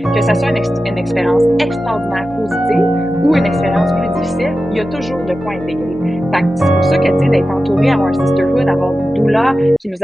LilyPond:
<<
  \new Staff \with { instrumentName = "Harp" } { \time 4/4 \key bes \minor \tempo 4 = 74 <bes' des'' des'''>8 <ees'' ees'''>4. <f'' f'''>4 <ges'' ges'''>4 | <f'' f'''>8 <ees'' ees'''>8 <c'' c'''>2. | <des'' des'''>4. <ees'' ees'''>8 <des'' des'''>4. <bes' bes''>8 | }
  \new Staff \with { instrumentName = "Harp" } { \time 4/4 \key bes \minor <bes,, bes, f bes des' f'>16 f16 bes16 des'16 f'16 bes'16 f'16 des'16 f'16 des'16 f'16 des'16 bes16 f16 bes16 f16 | <f,, f,>16 c16 f16 a16 ees'16 f'16 a'16 f'16 a'16 f'16 a'16 ees'16 a16 f16 c16 f16 | <ges,, ges,>16 des16 bes16 des16 des'16 bes16 des16 bes16 des16 bes16 des16 des'16 bes16 des16 bes16 des16 | }
>>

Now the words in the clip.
Que ce soit une, une expérience extraordinaire positive ou une expérience plus difficile, il y a toujours de quoi intégrer. C'est pour ça que, tu sais, d'être entouré, avoir un sisterhood, avoir doula qui nous